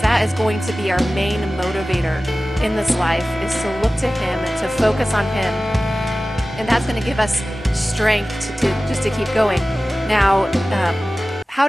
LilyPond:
<<
  \new Staff \with { instrumentName = "Saxophone section" } { \time 12/8 \key d \major \tempo 4. = 63 << { fis''1. | g''1. | fis''1. | } \\ { <c'' d''>1. | <b' e''>1.~ | <b' e''>1. | } >> }
  \new Staff \with { instrumentName = "Tenor saxophone" } { \time 12/8 \key d \major r2. r8 a'8 e'2~ | e'16 c'8 e'8 c'8 a8. a2 r4. | r4. a16 e'16 c'16 a16 c'16 g'16 e'16 c'16 e'16 a'16 g'16 e'16 g'16 c''16 a'16 g'16 a'8 | }
  \new Staff \with { instrumentName = "Tonewheel organ" } { \time 12/8 \key d \major <fis c' e'>1. | <gis d' b'>8 <cis g b'>1~ <cis g b'>4. | <cis' g' b'>1. | }
  \new Staff \with { instrumentName = "Fingered electric bass" } { \clef bass \time 12/8 \key d \major fis,4. d,4. c,4. b,,4. | a,,4. g,,4. a,,4. b,,4. | a,,4. g,,4. b,,4. fis,4. | }
  \new DrumStaff \with { instrumentName = "Drums" } \drummode { \time 12/8 <bd cymr>8 cymr8 cymr8 <cymr sn>8 cymr8 cymr8 <bd cymr>8 cymr8 <bd cymr>8 <cymr sn>8 cymr8 <cymr sn>8 | <bd cymr>8 cymr8 cymr8 <cymr sn>8 cymr8 cymr8 <bd cymr>8 cymr8 <bd cymr>8 <cymr sn>8 cymr8 cymr8 | <bd cymr>8 cymr8 cymr8 <cymr sn>8 cymr8 cymr8 <bd cymr>8 cymr8 <bd cymr>8 <cymr sn>8 cymr8 cymr8 | }
>>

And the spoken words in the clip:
That is going to be our main motivator in this life is to look to him, to focus on him. And that's going to give us strength to, to just to keep going. Now, um, how